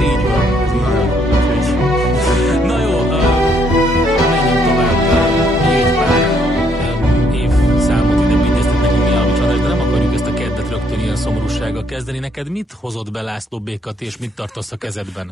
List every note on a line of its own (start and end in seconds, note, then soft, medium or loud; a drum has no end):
0.00 3.24 B1 medium
0.00 3.19 D3 loud
0.00 3.19 B3 medium
0.00 0.26 D4 medium
0.00 3.19 F#4 loud
0.00 1.05 A4 medium
0.00 0.25 B4 medium
0.00 3.19 B4 medium
0.00 0.25 B5 medium
0.00 impact medium
0.13 0.21 B1 medium
0.13 0.21 F#3 medium
0.13 0.21 B4 medium
0.13 0.21 D5 medium
0.26 0.36 B3 medium
0.26 0.37 G4 loud
0.26 0.37 G5 medium
0.36 0.45 B1 medium
0.36 0.59 F#3 loud
0.36 0.84 B3 medium
0.36 0.84 F#4 medium
0.36 0.59 B4 medium
0.36 0.59 D5 medium
0.36 0.84 F#5 medium
0.84 0.92 B1 medium
0.84 0.92 F#3 medium
0.84 1.09 G3 loud
0.84 1.07 E4 medium
0.84 0.92 F#4 medium
0.84 0.93 B4 medium
0.84 1.08 E5 medium
1.07 1.16 B1 medium
1.07 1.16 F#3 medium
1.07 1.80 F#3 medium
1.07 1.79 D4 loud
1.07 1.16 B4 medium
1.07 1.78 D5 medium
1.07 1.17 D5 medium
1.32 1.40 B1 medium
1.32 1.54 F#3 medium
1.32 1.54 B4 loud
1.32 1.54 D5 medium
1.32 taiko loud
1.55 1.64 B1 medium
1.55 1.64 F#3 medium
1.55 1.63 B4 medium
1.55 1.63 D5 medium
1.55 taiko rim soft
1.79 1.88 B1 medium
1.79 1.87 F#3 medium
1.79 2.15 B3 medium
1.79 1.87 F#4 medium
1.79 2.15 F#4 loud
1.79 1.88 B4 medium
1.79 3.19 B4 medium
1.79 2.15 F#5 medium
1.79 taiko mid medium
2.02 2.12 B1 medium
2.02 2.10 F#3 medium
2.02 2.10 B4 medium
2.02 2.11 D5 medium
2.02 taiko rim soft
2.15 2.28 G3 medium
2.15 2.27 E4 loud
2.15 2.27 E5 medium
2.26 2.36 B1 loud
2.26 2.50 F#3 medium
2.26 2.49 F#3 loud
2.26 2.51 D4 loud
2.26 2.49 B4 loud
2.26 2.49 D5 medium
2.26 2.51 D5 medium
2.50 2.75 E3 medium
2.50 2.75 C#4 medium
2.50 3.90 E4 medium
2.50 2.75 C#5 medium
2.50 3.91 E5 medium
2.74 2.83 B1 medium
2.74 3.22 F#3 medium
2.74 2.83 F#3 medium
2.74 3.22 D4 medium
2.74 2.83 F#4 medium
2.74 2.83 B4 medium
2.74 3.22 D5 loud
2.98 3.07 B1 medium
2.98 3.07 F#3 medium
2.98 3.06 B4 medium
2.98 3.07 D5 medium
2.98 taiko rim soft
3.22 7.03 E1 medium
3.22 3.30 E2 loud
3.22 7.04 E3 medium
3.22 3.45 E3 loud
3.22 6.99 B3 loud
3.22 3.69 B3 loud
3.22 7.04 E4 loud
3.22 3.70 G4 loud
3.22 6.99 B4 loud
3.22 3.45 B4 loud
3.22 3.45 E5 medium
3.22 3.70 G5 loud
3.22 taiko loud
3.47 3.55 E2 medium
3.47 3.55 E3 medium
3.47 3.55 B4 medium
3.47 3.55 E5 medium
3.69 3.78 E2 medium
3.69 3.78 E3 medium
3.69 4.05 E4 loud
3.69 3.78 G4 medium
3.69 4.05 B4 loud
3.69 3.78 B4 medium
3.69 4.04 B5 loud
3.69 taiko mid medium
3.94 4.02 E2 medium
3.94 4.03 E3 medium
3.94 4.03 B4 medium
3.94 4.02 E5 medium
4.05 4.17 C#4 loud
4.05 4.18 A4 loud
4.05 4.17 A5 loud
4.17 4.26 E2 loud
4.17 4.40 E3 loud
4.17 4.66 B3 loud
4.17 4.65 G4 loud
4.17 4.40 B4 loud
4.17 4.39 E5 loud
4.17 4.64 G5 loud
4.42 5.81 D5 medium
4.65 4.74 E2 medium
4.65 4.74 E3 medium
4.65 4.89 A3 loud
4.65 4.89 F#4 loud
4.65 4.73 G4 medium
4.65 4.74 B4 medium
4.65 4.89 F#5 loud
4.88 4.97 E2 medium
4.88 4.98 E3 medium
4.88 5.59 G3 loud
4.88 5.60 E4 loud
4.88 4.98 B4 loud
4.88 4.96 E5 loud
4.88 5.60 E5 loud
4.88 taiko rim soft
5.12 5.20 E2 loud
5.12 5.36 E3 loud
5.12 5.36 B4 loud
5.12 5.35 E5 loud
5.12 taiko loud
5.36 5.45 E2 medium
5.36 5.46 E3 medium
5.36 5.46 B4 medium
5.36 5.44 E5 medium
5.60 5.69 E2 medium
5.60 5.70 E3 medium
5.60 5.96 B3 loud
5.60 5.95 G4 loud
5.60 5.70 G4 medium
5.60 5.69 B4 medium
5.60 5.96 G5 loud
5.60 taiko mid medium
5.83 5.92 E2 loud
5.83 5.93 E3 medium
5.83 5.93 B4 medium
5.83 5.91 E5 medium
5.95 6.08 A3 loud
5.95 6.08 F#4 loud
5.95 6.08 F#5 loud
6.07 6.16 E2 loud
6.07 6.30 E3 loud
6.07 6.31 G3 loud
6.07 6.31 E4 loud
6.07 7.00 E4 medium
6.07 6.30 B4 loud
6.07 6.31 E5 loud
6.07 6.30 E5 loud
6.07 7.00 E5 medium
6.30 6.56 F#3 loud
6.30 6.55 D4 loud
6.30 6.54 D5 loud
6.54 6.64 E2 medium
6.54 6.64 E3 medium
6.54 7.03 G3 loud
6.54 7.03 E4 loud
6.54 6.64 G4 medium
6.54 6.64 B4 medium
6.54 7.03 E5 medium
6.79 6.87 E2 medium
6.79 6.87 E3 medium
6.79 6.87 B4 medium
6.79 6.87 E5 medium
7.02 7.18 B1 medium
7.02 7.17 B1 medium
7.02 11.44 F#3 medium
7.02 11.44 B3 medium
7.02 11.43 D4 loud
7.02 7.17 D4 medium
7.02 11.44 D4 medium
7.02 7.17 F#4 medium
7.02 7.17 B4 medium
7.02 11.44 B4 loud
7.02 7.17 D5 medium
7.02 taiko loud
7.02 impact loud
7.50 11.60 B1 medium
7.50 11.61 B1 medium
7.50 11.60 D4 loud
7.50 11.60 F#4 loud
7.50 11.60 B4 medium
7.50 11.60 D5 loud
7.50 11.61 D5 medium
7.50 taiko loud